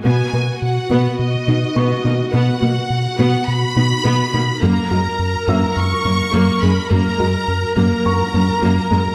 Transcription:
<<
  \new Staff \with { instrumentName = "Grand piano" } { \time 4/4 \key b \major \tempo 4 = 105 r2. cis'''4~ | cis'''2 r2 | r4. <e'' e'''>2~ <e'' e'''>8~ | <e'' e'''>8 r4. cis'''2 | }
  \new Staff \with { instrumentName = "Violin section" } { \time 4/4 \key b \major gis''4 fis''4 dis''2 | fis''2 b''2 | ais''2 cis'''4. b''8 | ais''4. ais''2~ ais''8 | }
  \new Staff \with { instrumentName = "Synth arpeggio sound" } { \time 4/4 \key b \major b8 b'8 r8 b8 r8 dis'8 b8 dis'8 | b8 b'8 r8 b8 r8 dis'8 b8 dis'8 | fis8 fis'8 r8 fis8 r8 ais8 fis8 ais8 | fis8 fis'8 r8 fis8 r8 ais8 fis8 ais8 | }
  \new Staff \with { instrumentName = "Viola section" } { \time 4/4 \key b \major << { fis'1~ | fis'1 | ais'1~ | ais'1 | } \\ { b8 ais8 r8 b8 r8 b8 b8 ais8 | b8 ais8 r8 b8 r8 b8 b8 ais8 | ais8 gis8 r8 ais8 r8 ais8 ais8 gis8 | ais8 gis8 r8 ais8 r8 ais8 ais8 gis8 | } >> }
  \new Staff \with { instrumentName = "Analog synth bass" } { \clef bass \time 4/4 \key b \major b,8 b,8 b,8 b,8 b,8 b,8 b,8 b,8 | b,8 b,8 b,8 b,8 b,8 b,8 b,8 b,8 | fis,8 fis,8 fis,8 fis,8 fis,8 fis,8 fis,8 fis,8 | fis,8 fis,8 fis,8 fis,8 fis,8 fis,8 fis,8 fis,8 | }
  \new Staff \with { instrumentName = "Cello section" } { \clef bass \time 4/4 \key b \major b,8 b,8 r8 b,8 r8 b,8 b,8 b,8 | b,8 b,8 r8 b,8 r8 b,8 b,8 b,8 | fis,8 fis,8 r8 fis,8 r8 fis,8 fis,8 fis,8 | fis,8 fis,8 r8 fis,8 r8 fis,8 fis,8 fis,8 | }
>>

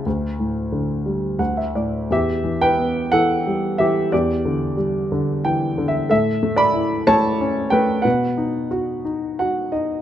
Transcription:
<<
  \new Staff \with { instrumentName = "Grand piano" } { \time 3/4 \key d \mixolydian \tempo 4 = 90 <e'' a''>2 fis''16 e''16 d''8 | \key e \minor <g' e''>8. <b' g''>8. <a' fis''>4 <g' e''>8 | <g' d''>4 r4 \tuplet 3/2 { g''4 e''8 } | <a' e''>8. <d'' b''>8. <cis'' a''>4 <b' g''>8 |
<b' fis''>4 r4 fis''8 dis''8 | }
  \new Staff \with { instrumentName = "Grand piano" } { \clef bass \time 3/4 \key d \mixolydian d,8 a,8 d8 g8 d,8 a,8 | \key e \minor e,8 e8 b8 e8 g8 e8 | e,8 d8 g8 d8 e8 d8 | a,8 a8 e'8 a8 cis'8 a8 |
b,8 dis'8 fis'8 dis'8 fis'8 dis'8 | }
>>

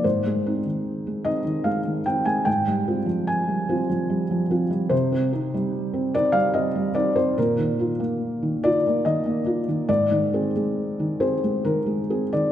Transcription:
<<
  \new Staff \with { instrumentName = "Felt piano" } { \time 3/4 \key aes \lydian \tempo 4 = 73 c''4. ees''8 f''8 g''16 aes''16 | g''4 aes''4. r8 | c''4. d''16 f''16 ees''8 d''16 c''16 | bes'4. d''8 ees''4 |
d''4. c''8 bes'8. d''16 | }
  \new Staff \with { instrumentName = "Felt piano" } { \time 3/4 \key aes \lydian aes,16 aes16 <c' ees'>16 ees8 aes16 <c' ees'>16 ees16 aes16 ees16 <c' ees'>16 aes16 | aes,16 g16 <c' f'>16 f8 g16 <c' f'>16 f16 g16 f16 <c' f'>16 g16 | c16 c'16 <c' ees'>16 g8 c'16 <c' ees'>16 g16 c'16 g16 <c' ees'>16 c'16 | bes,16 ees16 <ees' f'>16 bes8 ees16 <ees' f'>16 bes16 ees16 bes16 <ees' f'>16 ees16 |
aes,16 ees16 <c' aes'>16 aes8 ees16 <c' aes'>16 aes16 ees16 aes16 <c' aes'>16 ees16 | }
>>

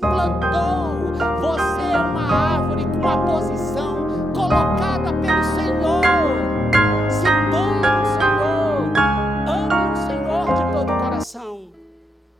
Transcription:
\new Staff \with { instrumentName = "Grand piano" } { \time 3/4 \key ees \major \tempo 4 = 80 << { <ees'' aes'' c''' ees'''>8 <g'' c''' ees''' g'''>4 <f'' bes'' d''' f'''>8 <g'' c''' ees''' g'''>8 <f'' bes'' d''' f'''>8 | <ees'' aes'' c''' ees'''>4 <c'' f'' aes'' c'''>2 | <ees'' aes'' c''' ees'''>4 <bes'' ees''' g''' bes'''>4 <c''' f''' aes''' c''''>4 | <c''' f''' aes''' c''''>8. <bes'' ees''' g''' bes'''>8. <aes'' d''' f''' aes'''>8 <g'' c''' ees''' g'''>4 |
<aes'' des''' f''' aes'''>4 <f'' bes'' des''' f'''>4 <c'' f'' aes'' c'''>8 <d'' g'' bes'' d'''>8 | } \\ { <ees,, ees,>16 f16 bes16 d'16 g'16 f'16 bes'16 f'16 g'16 d'16 f16 bes,16 | <f,, f,>16 f16 aes16 ees'16 g'16 f'16 aes'16 f'16 g'16 ees'16 f16 c16 | <ees,, ees,>16 g16 c'16 ees'16 g'16 ees'16 c''16 g'16 ees'16 c'16 g16 bes,16 | <aes,, aes,>16 aes16 c'16 d'16 g'16 aes'16 c''16 aes'16 g'16 d'16 aes16 ees16 |
des,16 aes16 des'16 ees'16 f'16 aes'16 des''16 aes'16 f,16 aes16 bes16 ees'16 | } >> }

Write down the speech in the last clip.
plantou. Você é uma árvore com uma posição colocada pelo Senhor. Se banhe no Senhor, Ame o Senhor de todo o coração